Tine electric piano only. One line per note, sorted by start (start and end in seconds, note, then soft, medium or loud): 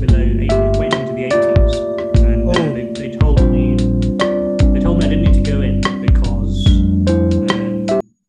0.09 1.28 A3 medium
0.09 1.29 A#3 soft
0.09 1.29 F4 medium
0.49 1.29 G4 medium
0.49 1.28 E5 loud
1.31 2.14 F4 medium
1.31 3.33 D5 medium
2.15 2.51 A3 soft
2.15 2.52 A#3 soft
2.15 2.52 F4 soft
3.37 4.57 G3 medium
3.37 4.57 C4 soft
3.37 4.58 D4 medium
3.37 4.17 F4 medium
3.37 4.15 C5 medium
4.20 5.40 F4 medium
4.20 5.39 D5 medium
4.61 4.98 G3 soft
4.61 4.98 C4 soft
4.61 4.99 D4 medium
6.67 8.01 G3 soft
6.67 8.01 A3 soft
6.67 8.01 D4 medium
7.07 7.86 E4 medium
7.07 7.92 C5 medium
7.89 8.01 G4 medium
7.89 8.01 E5 loud